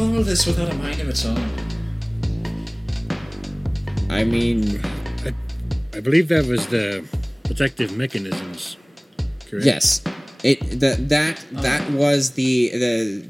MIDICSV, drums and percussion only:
0, 0, Header, 1, 2, 480
1, 0, Start_track
1, 0, Tempo, 434783
1, 544, Time_signature, 4, 2, 24, 8
1, 14617, End_track
2, 0, Start_track
2, 0, Title_t, "Drums"
2, 197, Note_on_c, 9, 36, 109
2, 305, Note_on_c, 9, 42, 54
2, 307, Note_off_c, 9, 36, 0
2, 416, Note_off_c, 9, 42, 0
2, 437, Note_on_c, 9, 37, 53
2, 544, Note_on_c, 9, 36, 124
2, 545, Note_on_c, 9, 42, 83
2, 548, Note_off_c, 9, 37, 0
2, 655, Note_off_c, 9, 36, 0
2, 656, Note_off_c, 9, 42, 0
2, 785, Note_on_c, 9, 37, 48
2, 785, Note_on_c, 9, 42, 53
2, 896, Note_off_c, 9, 37, 0
2, 896, Note_off_c, 9, 42, 0
2, 918, Note_on_c, 9, 38, 39
2, 1025, Note_on_c, 9, 42, 83
2, 1028, Note_off_c, 9, 38, 0
2, 1135, Note_off_c, 9, 42, 0
2, 1265, Note_on_c, 9, 42, 52
2, 1309, Note_off_c, 9, 42, 0
2, 1309, Note_on_c, 9, 42, 65
2, 1345, Note_off_c, 9, 42, 0
2, 1345, Note_on_c, 9, 42, 84
2, 1455, Note_off_c, 9, 42, 0
2, 1505, Note_on_c, 9, 38, 118
2, 1505, Note_on_c, 9, 42, 83
2, 1615, Note_off_c, 9, 38, 0
2, 1615, Note_off_c, 9, 42, 0
2, 1637, Note_on_c, 9, 42, 36
2, 1745, Note_off_c, 9, 42, 0
2, 1745, Note_on_c, 9, 37, 56
2, 1745, Note_on_c, 9, 42, 54
2, 1856, Note_off_c, 9, 37, 0
2, 1856, Note_off_c, 9, 42, 0
2, 1877, Note_on_c, 9, 42, 83
2, 1988, Note_off_c, 9, 42, 0
2, 2225, Note_on_c, 9, 42, 55
2, 2336, Note_off_c, 9, 42, 0
2, 2464, Note_on_c, 9, 36, 122
2, 2465, Note_on_c, 9, 42, 81
2, 2575, Note_off_c, 9, 36, 0
2, 2575, Note_off_c, 9, 42, 0
2, 2705, Note_on_c, 9, 37, 49
2, 2705, Note_on_c, 9, 42, 53
2, 2815, Note_off_c, 9, 37, 0
2, 2815, Note_off_c, 9, 42, 0
2, 2945, Note_on_c, 9, 42, 80
2, 3055, Note_off_c, 9, 42, 0
2, 3184, Note_on_c, 9, 36, 61
2, 3185, Note_on_c, 9, 42, 48
2, 3229, Note_off_c, 9, 42, 0
2, 3229, Note_on_c, 9, 42, 62
2, 3264, Note_off_c, 9, 42, 0
2, 3264, Note_on_c, 9, 42, 78
2, 3295, Note_off_c, 9, 36, 0
2, 3375, Note_off_c, 9, 42, 0
2, 3424, Note_on_c, 9, 38, 120
2, 3424, Note_on_c, 9, 42, 79
2, 3535, Note_off_c, 9, 38, 0
2, 3535, Note_off_c, 9, 42, 0
2, 3664, Note_on_c, 9, 42, 54
2, 3775, Note_off_c, 9, 42, 0
2, 3796, Note_on_c, 9, 42, 79
2, 3907, Note_off_c, 9, 42, 0
2, 4036, Note_on_c, 9, 36, 113
2, 4145, Note_on_c, 9, 42, 53
2, 4147, Note_off_c, 9, 36, 0
2, 4255, Note_off_c, 9, 42, 0
2, 4277, Note_on_c, 9, 37, 49
2, 4384, Note_on_c, 9, 36, 117
2, 4385, Note_on_c, 9, 42, 78
2, 4388, Note_off_c, 9, 37, 0
2, 4495, Note_off_c, 9, 36, 0
2, 4495, Note_off_c, 9, 42, 0
2, 4625, Note_on_c, 9, 37, 48
2, 4625, Note_on_c, 9, 42, 50
2, 4736, Note_off_c, 9, 37, 0
2, 4736, Note_off_c, 9, 42, 0
2, 4757, Note_on_c, 9, 38, 37
2, 4865, Note_on_c, 9, 42, 76
2, 4867, Note_off_c, 9, 38, 0
2, 4975, Note_off_c, 9, 42, 0
2, 5105, Note_on_c, 9, 42, 47
2, 5149, Note_off_c, 9, 42, 0
2, 5149, Note_on_c, 9, 42, 63
2, 5184, Note_off_c, 9, 42, 0
2, 5184, Note_on_c, 9, 42, 74
2, 5295, Note_off_c, 9, 42, 0
2, 5344, Note_on_c, 9, 38, 118
2, 5344, Note_on_c, 9, 42, 75
2, 5455, Note_off_c, 9, 38, 0
2, 5455, Note_off_c, 9, 42, 0
2, 5477, Note_on_c, 9, 42, 35
2, 5584, Note_off_c, 9, 42, 0
2, 5584, Note_on_c, 9, 37, 57
2, 5584, Note_on_c, 9, 42, 48
2, 5695, Note_off_c, 9, 37, 0
2, 5695, Note_off_c, 9, 42, 0
2, 5717, Note_on_c, 9, 42, 72
2, 5827, Note_off_c, 9, 42, 0
2, 6064, Note_on_c, 9, 42, 50
2, 6174, Note_off_c, 9, 42, 0
2, 6304, Note_on_c, 9, 42, 72
2, 6305, Note_on_c, 9, 36, 116
2, 6414, Note_off_c, 9, 42, 0
2, 6415, Note_off_c, 9, 36, 0
2, 6544, Note_on_c, 9, 42, 47
2, 6654, Note_off_c, 9, 42, 0
2, 6785, Note_on_c, 9, 42, 73
2, 6895, Note_off_c, 9, 42, 0
2, 7025, Note_on_c, 9, 36, 59
2, 7025, Note_on_c, 9, 42, 44
2, 7069, Note_off_c, 9, 42, 0
2, 7069, Note_on_c, 9, 42, 61
2, 7105, Note_off_c, 9, 42, 0
2, 7105, Note_on_c, 9, 42, 72
2, 7135, Note_off_c, 9, 36, 0
2, 7216, Note_off_c, 9, 42, 0
2, 7265, Note_on_c, 9, 38, 110
2, 7265, Note_on_c, 9, 42, 70
2, 7376, Note_off_c, 9, 38, 0
2, 7376, Note_off_c, 9, 42, 0
2, 7506, Note_on_c, 9, 42, 47
2, 7616, Note_off_c, 9, 42, 0
2, 7638, Note_on_c, 9, 42, 72
2, 7749, Note_off_c, 9, 42, 0
2, 7877, Note_on_c, 9, 36, 106
2, 7986, Note_on_c, 9, 42, 48
2, 7987, Note_off_c, 9, 36, 0
2, 8096, Note_off_c, 9, 42, 0
2, 8225, Note_on_c, 9, 36, 110
2, 8226, Note_on_c, 9, 42, 73
2, 8335, Note_off_c, 9, 36, 0
2, 8336, Note_off_c, 9, 42, 0
2, 8466, Note_on_c, 9, 42, 48
2, 8577, Note_off_c, 9, 42, 0
2, 8598, Note_on_c, 9, 38, 35
2, 8706, Note_on_c, 9, 42, 71
2, 8708, Note_off_c, 9, 38, 0
2, 8816, Note_off_c, 9, 42, 0
2, 8946, Note_on_c, 9, 42, 44
2, 8990, Note_off_c, 9, 42, 0
2, 8990, Note_on_c, 9, 42, 59
2, 9026, Note_off_c, 9, 42, 0
2, 9026, Note_on_c, 9, 42, 73
2, 9136, Note_off_c, 9, 42, 0
2, 9185, Note_on_c, 9, 38, 105
2, 9185, Note_on_c, 9, 42, 69
2, 9295, Note_off_c, 9, 38, 0
2, 9295, Note_off_c, 9, 42, 0
2, 9317, Note_on_c, 9, 42, 32
2, 9424, Note_off_c, 9, 42, 0
2, 9424, Note_on_c, 9, 42, 49
2, 9535, Note_off_c, 9, 42, 0
2, 9557, Note_on_c, 9, 42, 70
2, 9667, Note_off_c, 9, 42, 0
2, 9905, Note_on_c, 9, 42, 47
2, 10015, Note_off_c, 9, 42, 0
2, 10144, Note_on_c, 9, 36, 107
2, 10145, Note_on_c, 9, 42, 76
2, 10254, Note_off_c, 9, 36, 0
2, 10255, Note_off_c, 9, 42, 0
2, 10384, Note_on_c, 9, 42, 48
2, 10495, Note_off_c, 9, 42, 0
2, 10624, Note_on_c, 9, 42, 73
2, 10735, Note_off_c, 9, 42, 0
2, 10864, Note_on_c, 9, 36, 55
2, 10865, Note_on_c, 9, 42, 47
2, 10909, Note_off_c, 9, 42, 0
2, 10909, Note_on_c, 9, 42, 59
2, 10945, Note_off_c, 9, 42, 0
2, 10945, Note_on_c, 9, 42, 74
2, 10974, Note_off_c, 9, 36, 0
2, 11055, Note_off_c, 9, 42, 0
2, 11104, Note_on_c, 9, 38, 108
2, 11104, Note_on_c, 9, 42, 72
2, 11215, Note_off_c, 9, 38, 0
2, 11215, Note_off_c, 9, 42, 0
2, 11344, Note_on_c, 9, 42, 49
2, 11455, Note_off_c, 9, 42, 0
2, 11477, Note_on_c, 9, 42, 73
2, 11587, Note_off_c, 9, 42, 0
2, 11716, Note_on_c, 9, 36, 94
2, 11825, Note_on_c, 9, 42, 49
2, 11826, Note_off_c, 9, 36, 0
2, 11936, Note_off_c, 9, 42, 0
2, 12064, Note_on_c, 9, 36, 111
2, 12065, Note_on_c, 9, 42, 76
2, 12174, Note_off_c, 9, 36, 0
2, 12175, Note_off_c, 9, 42, 0
2, 12305, Note_on_c, 9, 42, 50
2, 12416, Note_off_c, 9, 42, 0
2, 12438, Note_on_c, 9, 38, 34
2, 12545, Note_on_c, 9, 42, 77
2, 12548, Note_off_c, 9, 38, 0
2, 12655, Note_off_c, 9, 42, 0
2, 12784, Note_on_c, 9, 36, 57
2, 12785, Note_on_c, 9, 42, 47
2, 12830, Note_off_c, 9, 42, 0
2, 12830, Note_on_c, 9, 42, 62
2, 12865, Note_off_c, 9, 42, 0
2, 12865, Note_on_c, 9, 42, 76
2, 12894, Note_off_c, 9, 36, 0
2, 12976, Note_off_c, 9, 42, 0
2, 13025, Note_on_c, 9, 38, 106
2, 13025, Note_on_c, 9, 42, 74
2, 13135, Note_off_c, 9, 38, 0
2, 13135, Note_off_c, 9, 42, 0
2, 13158, Note_on_c, 9, 42, 33
2, 13265, Note_off_c, 9, 42, 0
2, 13265, Note_on_c, 9, 42, 52
2, 13375, Note_off_c, 9, 42, 0
2, 13397, Note_on_c, 9, 42, 75
2, 13507, Note_off_c, 9, 42, 0
2, 13745, Note_on_c, 9, 42, 49
2, 13855, Note_off_c, 9, 42, 0
2, 14617, End_track
0, 0, End_of_file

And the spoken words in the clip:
all of this without a mind of its own? I mean I believe that was the protective mechanisms. Correct? yes. It that that that was the the